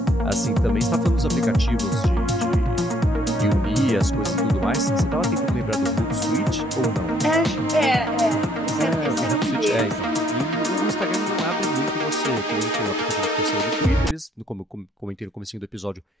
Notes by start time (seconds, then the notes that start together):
Already playing: A#2 F3 C#4, riser
0.07 A#3, kick, mid tom, shaker
0.20 A#3
0.32 A#3, open hi-hat, shaker
0.44 mid tom, shaker
0.56 F3, kick, shaker
0.69 A#3
0.81 mid tom, open hi-hat, shaker
0.94 A#3, shaker
1.06 A#3, kick, shaker
1.18 mid tom
1.30 F3, open hi-hat, shaker
1.43 A#3, shaker
1.55 kick, mid tom, shaker
1.67 A#3
1.79 A#3, open hi-hat, shaker
1.92 mid tom, shaker
2.04 F3 G3 F4, kick, shaker
2.17 A#3
2.29 mid tom, open hi-hat, shaker
2.41 A#3, shaker
2.53 A#3, kick, shaker
2.66 mid tom
2.78 F3, open hi-hat, shaker
2.90 A#3, shaker
3.02 D#4, kick, mid tom, shaker
3.15 A#3
3.27 A#3, open hi-hat, shaker
3.40 mid tom, shaker
3.52 F3, kick, shaker
3.64 A#3
3.76 mid tom, open hi-hat, shaker
3.89 A#3, shaker
4.01 A#3 C#4, kick, shaker
4.13 mid tom
4.25 F3, open hi-hat, shaker
4.38 A#3, shaker
4.50 kick, mid tom, shaker
4.62 A#3
4.75 A#3, open hi-hat, shaker
4.87 mid tom, shaker
4.99 F3, kick, shaker
5.12 A#3
5.24 A#3, mid tom, open hi-hat, shaker
5.36 C4, shaker
5.48 G#3, kick, shaker
5.61 mid tom
5.73 C#4, open hi-hat, shaker
5.85 A#3, open hi-hat, shaker
5.97 G#2 D#3 C4 D#4, kick, shaker
6.10 A#3, mid tom
6.22 A#3, open hi-hat, shaker
6.35 shaker
6.47 F3, kick, mid tom, shaker
6.59 A#3
6.71 open hi-hat, shaker
6.84 A#3, mid tom, shaker
6.96 D#4, kick, shaker
7.08 A#3
7.20 A#3, mid tom, open hi-hat, shaker
7.33 shaker
7.45 F3, kick, snare, shaker
7.58 A#3, mid tom
7.70 open hi-hat, shaker
7.82 A#3, shaker
7.94 D#4, kick, mid tom, shaker
8.07 A#3
8.19 A#3, open hi-hat, shaker
8.31 mid tom, shaker
8.43 F3, kick, shaker
8.56 A#3
8.68 mid tom, open hi-hat, shaker
8.81 A#3, shaker
8.93 D#4, kick, shaker
9.05 A#3, mid tom
9.17 A#3, open hi-hat, shaker
9.30 shaker
9.42 F3, kick, snare, mid tom, shaker
9.54 A#3
9.66 open hi-hat, shaker
9.79 A#3, mid tom, shaker
9.91 D#2 A#2 G3 D#4, kick, shaker
10.03 A#3
10.16 A#3, mid tom, open hi-hat, shaker
10.28 shaker
10.40 D#4, kick, shaker
10.53 A#3, mid tom
10.65 A#3, open hi-hat, shaker
10.77 shaker
10.89 D#4, kick, mid tom, shaker
11.02 A#3
11.14 A#3, open hi-hat, shaker
11.26 mid tom, shaker
11.38 D#4, kick, snare, shaker
11.51 A#3
11.63 A#3, mid tom, open hi-hat, shaker
11.76 shaker
11.88 C3 D#4, kick, shaker
12.00 A#3, mid tom
12.12 D#4, open hi-hat, shaker
12.25 A#3, shaker
12.37 D#4, kick, mid tom, shaker
12.49 A#3
12.61 D#4, open hi-hat, shaker
12.74 A#3, mid tom, shaker
12.86 D#4, kick, shaker
12.99 A#3
13.11 D#4, mid tom, open hi-hat, shaker
13.23 A#3, shaker
13.35 D#4
13.48 snare
13.60 D#4, snare
13.72 snare
13.84 A#3 C#4 A#4 F5, kick, sub drop, shaker
13.97 mid tom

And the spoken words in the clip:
assim também. Você está falando dos aplicativos de, de de unir as coisas e tudo mais. Você estava tentando lembrar do Hootsuite ou não? É, é, é. Esse era, é, esse era um deles. É, então. E o Instagram ele não abre muito você, que nem tem o aplicativo de terceiro do Twitter, eles, como eu comentei no começo do episódio,